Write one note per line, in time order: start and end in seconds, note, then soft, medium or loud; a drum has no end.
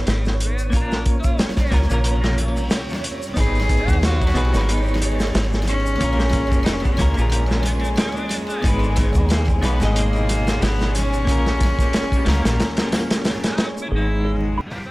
0.00 0.68 B3 medium
0.00 0.69 D#4 medium
0.00 0.71 G#4 medium
0.00 0.72 B4 medium
0.00 13.93 C#5 medium
0.07 0.73 G#1 medium
0.07 snare medium
0.07 closed hi-hat medium
0.07 shaker medium
0.25 snare soft
0.25 shaker soft
0.40 closed hi-hat medium
0.58 shaker medium
0.70 1.25 A#1 medium
0.70 1.67 A#3 medium
0.70 1.68 C#4 medium
0.70 kick loud
0.70 closed hi-hat medium
0.70 shaker medium
0.74 1.69 F4 medium
0.74 1.70 A#4 medium
0.91 snare soft
0.91 shaker soft
1.06 kick medium
1.06 closed hi-hat medium
1.23 1.69 F1 medium
1.23 kick medium
1.23 shaker medium
1.39 snare loud
1.39 closed hi-hat medium
1.39 shaker medium
1.57 kick medium
1.57 shaker soft
1.71 1.88 C#2 medium
1.71 1.85 A#3 medium
1.71 1.86 C#4 medium
1.71 1.86 F4 medium
1.71 1.87 A#4 medium
1.71 kick medium
1.71 closed hi-hat medium
1.87 2.68 A#1 medium
1.87 3.32 A#3 medium
1.87 3.33 C#4 medium
1.87 shaker medium
1.91 3.34 F4 medium
1.91 3.35 A#4 medium
2.04 closed hi-hat medium
2.04 shaker medium
2.24 snare soft
2.24 shaker soft
2.38 closed hi-hat medium
2.38 triangle medium
2.57 shaker medium
2.70 snare loud
2.70 closed hi-hat medium
2.70 shaker medium
2.89 shaker soft
3.04 closed hi-hat medium
3.22 shaker medium
3.34 3.90 G#1 loud
3.34 13.90 G#3 medium
3.34 4.31 B3 medium
3.34 4.32 D#4 medium
3.34 13.90 G#4 medium
3.34 kick loud
3.34 closed hi-hat medium
3.34 shaker medium
3.38 4.33 G#4 medium
3.38 4.06 G#4 loud
3.38 4.34 B4 medium
3.55 shaker soft
3.69 kick medium
3.69 closed hi-hat medium
3.88 4.33 D#2 medium
3.88 kick loud
3.88 shaker medium
4.03 4.72 F#4 medium
4.03 snare loud
4.03 closed hi-hat medium
4.03 shaker medium
4.21 kick medium
4.21 shaker soft
4.34 4.52 B1 loud
4.34 4.49 B3 medium
4.34 4.50 D#4 medium
4.34 4.50 G#4 medium
4.34 4.51 B4 medium
4.34 kick medium
4.34 closed hi-hat medium
4.51 5.32 G#1 medium
4.51 5.95 B3 medium
4.51 5.96 D#4 medium
4.51 snare soft
4.51 shaker medium
4.55 5.97 G#4 medium
4.55 5.99 B4 medium
4.69 5.36 D#4 medium
4.69 closed hi-hat medium
4.69 shaker medium
4.88 shaker soft
5.02 closed hi-hat medium
5.20 snare soft
5.20 shaker medium
5.35 5.98 G#1 medium
5.35 snare loud
5.35 closed hi-hat medium
5.35 shaker medium
5.53 snare soft
5.53 shaker soft
5.67 6.66 C#4 loud
5.67 closed hi-hat medium
5.86 shaker medium
5.98 6.52 A#1 medium
5.98 6.95 A#3 medium
5.98 6.96 C#4 medium
5.98 kick medium
5.98 closed hi-hat medium
5.98 shaker medium
6.02 6.97 F4 medium
6.02 6.98 A#4 medium
6.20 snare soft
6.20 shaker soft
6.33 kick medium
6.33 closed hi-hat medium
6.52 6.97 F1 medium
6.52 kick medium
6.52 shaker medium
6.65 6.75 D#4 medium
6.65 snare loud
6.65 closed hi-hat medium
6.65 shaker medium
6.73 6.86 C#4 loud
6.84 6.94 B3 medium
6.84 kick medium
6.84 shaker soft
6.92 7.00 C#4 medium
6.98 7.16 C#2 loud
6.98 7.13 A#3 medium
6.98 7.13 C#4 medium
6.98 7.14 F4 medium
6.98 7.14 A#4 loud
6.98 kick medium
6.98 closed hi-hat medium
7.15 7.96 A#1 medium
7.15 8.59 A#3 medium
7.15 8.61 C#4 medium
7.15 shaker medium
7.19 8.62 F4 medium
7.19 8.63 A#4 medium
7.32 closed hi-hat medium
7.32 shaker medium
7.51 snare soft
7.51 shaker soft
7.66 closed hi-hat medium
7.66 triangle medium
7.84 shaker medium
7.97 snare loud
7.97 closed hi-hat medium
7.97 shaker medium
8.17 shaker soft
8.31 closed hi-hat medium
8.49 shaker medium
8.62 9.17 G#1 medium
8.62 9.27 G#3 medium
8.62 9.58 B3 medium
8.62 9.59 D#4 medium
8.62 kick loud
8.62 closed hi-hat medium
8.62 shaker medium
8.66 9.61 G#4 medium
8.66 9.62 B4 medium
8.83 shaker soft
8.96 kick medium
8.96 closed hi-hat medium
9.15 9.60 D#2 medium
9.15 kick medium
9.15 shaker medium
9.30 9.45 A#3 medium
9.30 snare loud
9.30 closed hi-hat medium
9.30 shaker medium
9.48 kick medium
9.48 shaker soft
9.61 9.79 B1 loud
9.61 9.76 B3 medium
9.61 9.97 B3 loud
9.61 9.77 D#4 medium
9.61 9.77 G#4 medium
9.61 9.78 B4 loud
9.61 kick medium
9.61 closed hi-hat medium
9.78 10.59 G#1 loud
9.78 11.23 B2 medium
9.78 11.24 D#4 medium
9.78 snare soft
9.78 shaker medium
9.83 11.25 G#4 medium
9.83 11.26 D#5 medium
9.96 10.63 A#3 loud
9.96 closed hi-hat medium
9.96 shaker medium
10.15 shaker soft
10.29 closed hi-hat medium
10.48 snare soft
10.48 shaker medium
10.61 11.27 G#1 medium
10.61 10.96 B3 loud
10.61 snare loud
10.61 closed hi-hat medium
10.61 shaker medium
10.81 snare soft
10.81 shaker soft
10.94 13.26 C#4 loud
10.94 closed hi-hat medium
11.13 shaker medium
11.25 11.79 A#1 medium
11.25 12.22 A#3 medium
11.25 12.23 C#4 medium
11.25 kick loud
11.25 closed hi-hat medium
11.25 shaker medium
11.29 12.24 F4 medium
11.29 12.25 A#4 medium
11.46 snare soft
11.46 shaker soft
11.60 kick medium
11.60 closed hi-hat medium
11.79 12.24 F1 medium
11.79 kick loud
11.79 shaker medium
11.93 snare loud
11.93 closed hi-hat medium
11.93 shaker medium
12.12 kick medium
12.12 triangle medium
12.12 shaker soft
12.25 12.43 C#2 loud
12.25 12.40 A#3 medium
12.25 12.41 C#4 medium
12.25 12.41 F4 medium
12.25 12.42 A#4 loud
12.25 snare medium
12.25 closed hi-hat medium
12.42 12.60 A#1 loud
12.42 13.87 A#3 medium
12.42 13.88 C#4 medium
12.42 snare medium
12.42 closed hi-hat medium
12.42 shaker medium
12.46 13.89 F4 medium
12.46 13.90 A#4 medium
12.60 snare loud
12.60 closed hi-hat medium
12.60 shaker medium
12.77 snare loud
12.77 closed hi-hat medium
12.77 shaker soft
12.92 snare loud
12.92 closed hi-hat medium
12.92 triangle medium
13.11 snare loud
13.11 closed hi-hat medium
13.11 shaker medium
13.25 snare loud
13.25 closed hi-hat medium
13.25 shaker medium
13.44 snare medium
13.44 closed hi-hat medium
13.44 shaker soft
13.58 snare loud
13.58 closed hi-hat medium
13.77 shaker medium
13.88 14.61 G#1 medium
13.88 14.61 D#3 medium
13.88 14.61 G#3 medium
13.88 14.61 G#4 medium
13.88 14.02 G#4 medium
13.88 closed hi-hat medium
13.93 14.61 G#3 medium
13.93 14.61 B3 medium
13.93 14.61 D#4 medium
14.25 14.56 G#4 medium
14.25 closed hi-hat medium
14.58 14.61 B5 medium
14.58 closed hi-hat medium